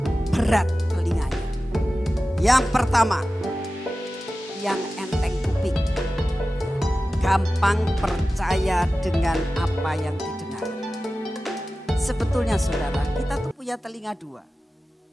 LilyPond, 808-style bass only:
\new Staff \with { instrumentName = "808-style bass" } { \clef bass \time 4/4 \key fis \phrygian \tempo 4 = 142 e,,8 e,16 e,,16 e,4. d,,8 e,,4 | fis,,8 cis,16 fis,,8 fis,16 fis,,4 fis,4. | r1 | fis,,8. fis,8 a,,16 fis,,4 fis,,4 cis8 |
e,,8 e,16 e,,16 e,4. d,,8 e,,16 e,,8. | fis,,8 cis,16 fis,,8 fis,16 fis,,4 fis,4. | r1 | fis,,8. fis,8 a,,16 fis,,4 fis,,4 cis8 | }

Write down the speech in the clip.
berat telinganya? Yang pertama, yang enteng kuping. Ya, gampang percaya dengan apa yang didengar. Sebetulnya saudara, kita tuh punya telinga dua.